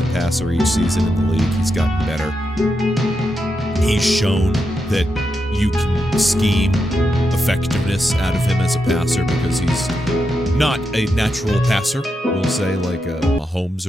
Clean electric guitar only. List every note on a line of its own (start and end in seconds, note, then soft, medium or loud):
0.60 1.14 A4 medium
1.79 2.15 F#4 medium
2.19 2.73 G#4 medium
2.80 3.31 G#4 medium
3.37 3.91 E4 medium
5.16 5.68 B4 medium
5.75 6.78 G#4 medium
6.93 7.47 G#4 medium
8.11 8.46 E4 medium
8.51 9.05 F#4 medium
9.11 9.63 F#4 medium
9.69 10.23 D#4 medium
11.49 12.00 C#5 medium
12.05 13.09 D#5 medium
13.23 13.38 G#4 medium